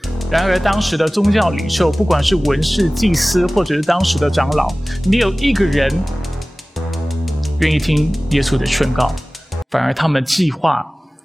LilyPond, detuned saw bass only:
\new Staff \with { instrumentName = "Detuned saw bass" } { \clef bass \time 4/4 \key d \dorian \tempo 4 = 174 e,,2~ e,,8 r4 e,8~ | e,4 d,4. e,,4. | e,,2~ e,,8 r4 e,8~ | e,4 e,,8 e,,8 e,,2 |
e,,2~ e,,8 r4 e,8~ | e,4 d,4. e,,4. | e,,2~ e,,8 r4 e,8 | }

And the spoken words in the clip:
然而，当时的宗教领袖，不管是文士、祭司，或者是当时的长老，没有一个人愿意听耶稣的劝告，反而他们计划